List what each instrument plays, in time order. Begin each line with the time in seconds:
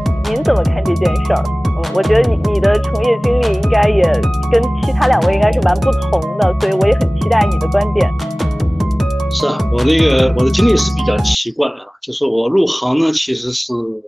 Already playing: tine electric piano C#3 E3 G#3, impact
0.06 808-style bass C#2, grand piano C#6, kick, closed hi-hat
0.25 tine electric piano D#3, clap, closed hi-hat
0.36 closed hi-hat
0.45 808-style bass C#2, tine electric piano C#3, grand piano D#6, kick, closed hi-hat
0.56 closed hi-hat
0.65 808-style bass C#2, tine electric piano E3, kick, closed hi-hat
0.85 808-style bass E2, tine electric piano G#3, grand piano C#6, closed hi-hat
0.96 closed hi-hat
1.05 808-style bass C#2, tine electric piano C#3, soft synth lead F#5, grand piano D#6, kick, closed hi-hat
1.16 closed hi-hat
1.25 tine electric piano E3, grand piano C#6, closed hi-hat
1.36 closed hi-hat
1.45 tine electric piano G#3, grand piano C6, closed hi-hat
1.65 808-style bass C#2, grand piano C#6, kick, closed hi-hat
1.84 tine electric piano D#4, soft synth lead E5, clap, closed hi-hat
1.95 closed hi-hat
2.04 tine electric piano C#3, 808-style bass C#3, soft synth lead D#5, grand piano C#6, kick, clap, closed hi-hat
2.15 closed hi-hat
2.24 808-style bass E2, tine electric piano E3, kick, closed hi-hat
2.44 808-style bass C#2, tine electric piano G#3, grand piano C6, kick, closed hi-hat
2.55 closed hi-hat
2.64 808-style bass C#2, tine electric piano C#3, soft synth lead C#5, grand piano D#6, kick, closed hi-hat
2.75 closed hi-hat
2.84 tine electric piano E3, grand piano C#6, closed hi-hat
2.95 closed hi-hat
3.04 tine electric piano G#3, soft synth lead D#5, grand piano C6, closed hi-hat
3.24 808-style bass C#2, soft synth lead E5, grand piano C#6, kick, closed hi-hat
3.44 tine electric piano D#3, clap, closed hi-hat
3.54 closed hi-hat
3.63 808-style bass C#2, tine electric piano C#3, grand piano D#6, kick, closed hi-hat
3.74 closed hi-hat
3.83 808-style bass C#2, tine electric piano E3, kick, closed hi-hat
4.03 808-style bass C#2, tine electric piano G#3, grand piano C#6, closed hi-hat
4.14 closed hi-hat
4.23 808-style bass C#2, tine electric piano C#3, soft synth lead F#5, grand piano D#6, kick, closed hi-hat
4.34 closed hi-hat
4.43 tine electric piano E3, grand piano C#6, closed hi-hat
4.54 closed hi-hat
4.63 tine electric piano G#3, grand piano C6, closed hi-hat
4.83 808-style bass C#2, grand piano G#5, kick, open hi-hat
5.03 tine electric piano D#4, soft synth lead E5, clap, closed hi-hat
5.13 808-style bass C#3, closed hi-hat
5.22 808-style bass C#2, tine electric piano C#3, soft synth lead C#5, grand piano A5, kick, clap, closed hi-hat
5.33 closed hi-hat
5.42 808-style bass C#2, tine electric piano E3, grand piano G#5, kick, closed hi-hat
5.53 closed hi-hat
5.62 808-style bass C#2, tine electric piano G#3, kick, closed hi-hat
5.69 closed hi-hat
5.76 closed hi-hat
5.82 808-style bass C#2, tine electric piano C#3, grand piano D#6, kick, closed hi-hat
5.93 closed hi-hat
6.02 tine electric piano E3, grand piano C#6, closed hi-hat
6.13 closed hi-hat
6.22 tine electric piano G#3, soft synth lead D#5, grand piano C6, closed hi-hat
6.42 808-style bass C#2, grand piano C#6, kick, closed hi-hat
6.61 tine electric piano D#3, clap, closed hi-hat
6.72 closed hi-hat
6.81 808-style bass C#2, tine electric piano C#3, grand piano D#6, kick, closed hi-hat
6.92 closed hi-hat
7.01 808-style bass C#2, tine electric piano E3, kick, closed hi-hat
7.21 808-style bass E2, tine electric piano G#3, grand piano C#6, closed hi-hat
7.32 closed hi-hat
7.41 808-style bass C#2, tine electric piano C#3, soft synth lead F#5, grand piano D#6, kick, closed hi-hat
7.52 closed hi-hat
7.61 tine electric piano E3, grand piano C#6, closed hi-hat
7.72 closed hi-hat
7.81 tine electric piano G#3, grand piano C6, closed hi-hat
8.01 808-style bass C#2, grand piano C#6, kick, closed hi-hat
8.20 tine electric piano D#4, soft synth lead E5, clap, closed hi-hat
8.31 closed hi-hat
8.40 tine electric piano C#3, 808-style bass C#3, soft synth lead D#5, grand piano C#6, kick, clap, closed hi-hat
8.51 closed hi-hat
8.60 808-style bass E2, tine electric piano E3, kick, closed hi-hat
8.80 808-style bass C#2, tine electric piano G#3, grand piano C6, kick, closed hi-hat
8.91 closed hi-hat
9.00 808-style bass C#2, tine electric piano C#3, soft synth lead C#5, grand piano D#6, kick, closed hi-hat
9.10 closed hi-hat
9.20 tine electric piano E3, grand piano C#6, closed hi-hat
9.31 closed hi-hat
9.40 tine electric piano G#3, soft synth lead D#5, grand piano C6, closed hi-hat
9.60 808-style bass C#2, soft synth lead E5, grand piano C#6, kick, closed hi-hat
9.79 tine electric piano D#3, clap, closed hi-hat
9.90 closed hi-hat
9.99 808-style bass C#2, tine electric piano C#3, grand piano D#6, kick, closed hi-hat
10.10 closed hi-hat
10.19 808-style bass C#2, tine electric piano E3, kick, closed hi-hat
10.39 808-style bass C#2, tine electric piano G#3, grand piano C#6, closed hi-hat
10.50 closed hi-hat
10.59 808-style bass C#2, tine electric piano C#3, soft synth lead F#5, grand piano D#6, kick, closed hi-hat
10.69 closed hi-hat
10.79 tine electric piano E3, grand piano C#6, closed hi-hat
10.90 closed hi-hat
10.99 tine electric piano G#3, grand piano C6, closed hi-hat
11.18 808-style bass C#2, grand piano G#5, kick, open hi-hat